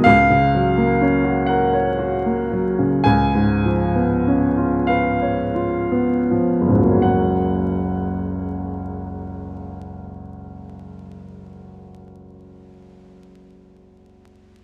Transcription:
upright piano
0.04 C#2 F5
0.30 C#3
0.54 F#3
0.77 A#3
1.01 C#4
1.24 F#4
1.46 A#4 F#5
1.73 C#5
1.99 F#4
2.26 A#3
2.52 F#3
2.79 C#3
3.04 C#2 G#5
3.35 G#2
3.65 F3
3.95 B3
4.27 C#4
4.57 F4
4.87 B4 F5
5.22 C#5
5.55 F4
5.91 B3
6.31 F3
6.61 F#1
6.68 C#2 G#2
6.75 F#3
6.82 A#3
6.90 C#4
6.97 F#4
7.02 F#5

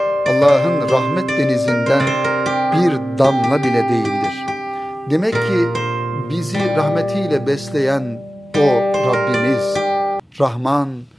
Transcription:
guzheng
Already playing: G4 A#4 C5 D5
0.26 D5
0.42 C3
0.48 C5
0.88 C5
1.28 D5
1.68 A#4
1.86 C5
2.00 C3 D5
2.07 C5
2.24 A#4
2.46 G4
3.24 G4
3.44 G4
3.63 G4
4.05 G4
4.24 G4
4.48 G4
5.32 A#2 A#4
5.75 C5
6.54 G3
6.59 G4
8.54 G3 G4
8.94 C5
9.13 A#4
9.34 D5
9.75 G4

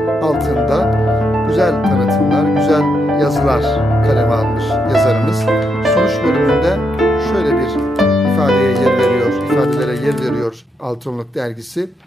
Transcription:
grand piano
Already playing: A2 E3 A4 C5 E5 A5
0.07 C5 E5
0.21 E3
0.33 D2 F5
0.45 A4
0.56 D5 F5
0.68 A3
0.81 A2 F5
0.94 A4
1.07 D5 F5
1.21 A3
1.34 A5
1.47 A4
1.58 D5 F5
1.72 A3
1.84 G2 G5
1.96 B4
2.08 D5 G5
2.20 D3
2.31 D3 G5
2.44 B4
2.56 D5 G5
2.69 D3
2.81 B5
2.94 B4
3.09 D5 G5
3.22 D3
3.36 D2 F5
3.50 A4
3.63 D5 F5
3.75 A2
3.90 A2 F5
4.03 A4
4.16 D5 F5
4.30 A2
4.43 A5
4.57 A4
4.70 D5 F5
4.84 A2
4.95 A2 E5
5.23 A3
5.48 E4 C5
5.74 A3
5.85 D5
5.97 E4 C5
6.24 C4 B4
6.34 A4
6.49 D2 B4
6.76 A3
6.99 F4 A4
7.26 A3
7.50 F4
7.75 D4
7.99 G2 D5
8.25 B3
8.49 G4 B4
8.75 B3
8.86 C5
8.99 G4 B4
9.27 D4
9.50 D3 A4
9.77 D4
10.03 A3
10.29 D4

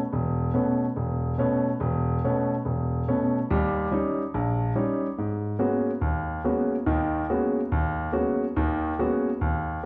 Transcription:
grand piano
0.13 E1
0.53 B2 A3 B3 C#4
0.96 E1
1.38 B2 A3 B3 C#4
1.80 E1
2.24 B2 A3 B3 C#4
2.65 E1
3.08 B2 A3 B3 C#4
3.50 D#2 G3
3.91 G3 C#4 D#4
4.34 A#1
4.75 G3 C#4 D#4
5.18 G#2
5.59 G#3 A#3 B3 C#4 F#4
6.01 D#2
6.44 G#3 A#3 B3 C#4 F#4
6.86 D#2 D#3
7.30 G#3 A#3 B3 C#4 F#4
7.72 D#2
8.12 G#3 A#3 B3 C#4 F#4
8.56 D#2 D#3
8.99 G#3 A#3 B3 C#4 F#4
9.41 D#2

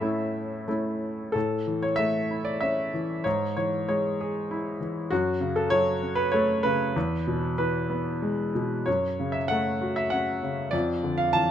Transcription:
grand piano
Already playing: A2 E5
0.01 A3 C#4 E4
0.68 A3 C#4 E4
1.32 A2 A4
1.67 E3
1.82 C#5
1.96 A3 E5
2.31 E4
2.45 D5
2.61 C#4 E5
2.94 E3
3.24 G#2 C#5
3.57 E3 C#5
3.88 G#3 C#5
4.21 G#4
4.51 E4
4.81 E3
5.10 F#2 F#4
5.41 C#3
5.56 A4
5.70 F#3 C#5
6.02 C#4
6.15 B4
6.32 A3 C#5
6.63 C#3 B4
6.96 E2
7.27 B2
7.58 E3 B4
7.90 B3
8.22 G#3
8.55 B2
8.86 F#2 C#5
9.19 C#3
9.32 E5
9.48 A3 F#5
9.81 F#4
9.96 E5
10.10 C#4 F#5
10.43 C#3
10.71 F2 D5
11.03 D3
11.18 F5
11.33 E3 A5

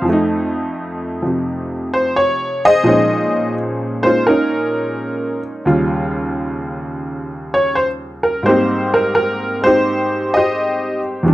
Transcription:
honky-tonk piano
0.02 F2 F3
0.09 A3 D#4
1.22 C3 F3
1.94 C5
2.16 C#5
2.65 G#4 C5 D#5
2.83 A#2 F3 G#3 C#4 C5
2.88 D#4
4.03 G#3 A#3 C#4 D#4 F4 C5
4.27 C#4 D#4 A#4
5.65 D#2 C#3 G3 F4
7.54 C#5
7.75 C5
8.23 A#4
8.43 G#2 G3 A#3 C5
8.48 C4 D#4 G4
8.94 A#4
9.15 A#4
9.61 G#3 C4 C5
9.66 D#4 G4
10.34 G4 C5 D#5
11.23 E2 E3 G3
11.28 D4

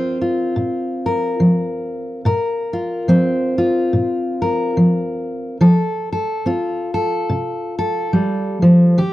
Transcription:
steel-string acoustic guitar
Already playing: F3 C4 F4 A#4
0.21 F4
0.56 A#2
1.06 A#4
1.40 F3
2.25 A#2 A#4
2.73 F4
3.08 F3 C4
3.58 F4
3.93 A#2
4.42 A#4
4.77 F3
5.61 F3 A4
6.12 A4
6.46 C4 F4
6.94 A4
7.29 C3
7.79 A4
8.13 G3
8.62 F3
8.98 D#3 G4

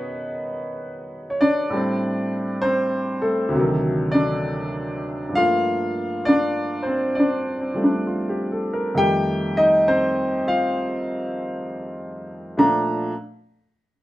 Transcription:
grand piano
Already playing: B2 D#3 B3 C#4 D#4 F#4 B4 C#5 D#5 F#5
1.30 C#5
1.41 D4 D5
1.70 A2 G3 A3
1.75 C4
2.62 C4 C5
3.22 A3 A4
3.49 D2 C3
3.56 D#3 F#3
4.12 D4 D5
5.29 G2 F3
5.35 A3 F4 F5
5.40 A#3
6.25 D4 D5
6.83 C5
6.87 C4
7.15 D5
7.20 D4
7.61 C4
7.74 F3 G3 A3
7.84 D4
8.07 F4
8.29 G4
8.52 A4
8.73 A#4
8.95 F2 D#3 G3 A3 D#4 G4 G5
9.57 D#4 D#5
9.88 C4 C5
10.47 F4 F5
12.57 A#2 F3 A3 D4 A#5

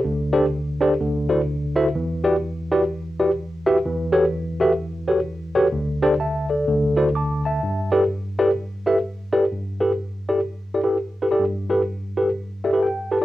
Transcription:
tine electric piano
0.04 D2 D3
0.33 D4 G4 A4 C5 D5
0.81 D4 G4 A4 C5 D5
1.00 D2 D3
1.29 E4 F#4 A4 C5 D5
1.76 E4 F#4 A4 C5 E5
1.95 E2 E3
2.24 E4 F#4 G4 B4 D5
2.71 E4 F#4 G4 B4 D5
3.19 E4 F#4 G4 B4 D5
3.66 E4 F#4 G4 B4 E5
3.86 E2 E3
4.12 F#4 G4 A4 B4 C#5
4.60 F#4 G4 A4 B4 E5
5.08 F#4 G4 A4 B4 C#5
5.55 F#4 G4 A4 B4 C#5
5.72 D2 D3
6.03 D4 G4 A4 C5 D5
6.20 E5 A5
6.50 A4 D5
6.68 D2 D3
6.97 E4 F#4 A4 C5 D5
7.15 A5 D6
7.45 E5 A5
7.63 G2
7.92 E4 G4 A4 B4 D5
8.38 E4 G4 A4 B4 D5
8.86 E4 G4 A4 B4 E5
9.32 E4 G4 A4 B4 D5
9.52 G2
9.80 E4 G4 A4 B4
10.29 E4 G4 A4 D5
10.74 E4 G4 A4 D5
10.83 E4 G4 A4 B4
11.22 E4 G4 A4 B4
11.31 E4 G4 A4 D5
11.39 G2
11.69 E4 G4 A4 B4
12.17 E4 G4 A4 B4
12.64 E4 G4 A4 D5 E5
12.73 E4 G4 A4 B4
12.83 G5
13.11 E4 G4 A4 B4 A5
13.21 E4

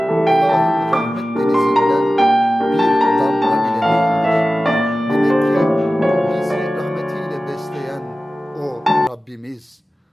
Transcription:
grand piano
Already playing: C2 E5
0.08 E3 A3 A4
0.27 G5
0.49 E3 A3 A4 A5
0.93 A#2 D6
1.35 G3 D4 A#4
1.54 C6
1.76 G3 D4 A#4 A#5
2.18 A#2 G5
2.60 G3 D4 A#4
2.79 A5
3.01 G3 D4 A#4 A#5
3.42 A2 A5
3.82 E3 C#4 A4 F5
4.24 E3 C#4 A4 E5
4.66 A#2 D5
5.09 D3 D4 G4
5.30 C5
5.54 A2 E3 A#3 G4 C#5
5.99 D2 F3 A3 F4 C#5
6.50 D5
8.86 D2 A5

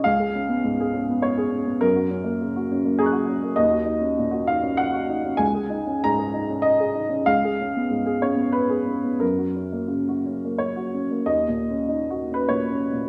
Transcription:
upright piano
0.04 C#2 F5
0.19 G#4
0.35 C#4
0.49 B3
0.64 G#2
0.80 G#4
0.94 C#4
1.09 B3
1.22 C#5
1.38 G#4
1.51 C#4
1.67 B3
1.81 F#2 A#4
1.96 F#4
2.11 C#4
2.24 A#3
2.41 C#3
2.56 F#4
2.72 C#4
2.85 A#3
2.99 G#4 A#5 C#6
3.06 F#6
3.12 F#4
3.29 C#4
3.43 A#3
3.56 D#2 D#5
3.70 F#4
3.85 D#4
4.01 C#4
4.18 A#2
4.31 F#4
4.47 D#4 F5
4.63 C#4
4.77 F#5
4.93 F#4
5.09 D#4
5.25 C#4
5.37 C#2 G#5
5.54 G#4
5.70 D#4
5.87 C#4
6.04 G#2 A#5
6.18 G#4
6.34 D#4
6.50 C#4
6.62 D#5
6.80 G#4
6.95 D#4
7.10 C#4
7.26 C#2 F5
7.44 G#4
7.61 C#4
7.77 B3
7.90 G#2
8.06 G#4
8.22 C#4 C#5
8.36 B3
8.52 B4
8.70 G#4
8.87 C#4
9.04 B3
9.20 F#2 A#4
9.38 F#4
9.56 C#4
9.72 A#3
9.88 C#3
10.09 F#4
10.26 C#4
10.45 A#3
10.58 C#5
10.76 F#4
10.94 C#4
11.11 A#3
11.26 D#2 D#5
11.48 A#2
11.70 C#4
11.89 D#4
12.10 F#4
12.32 C#4 B4
12.49 A#2 C#5
12.71 C#4
12.92 A#2

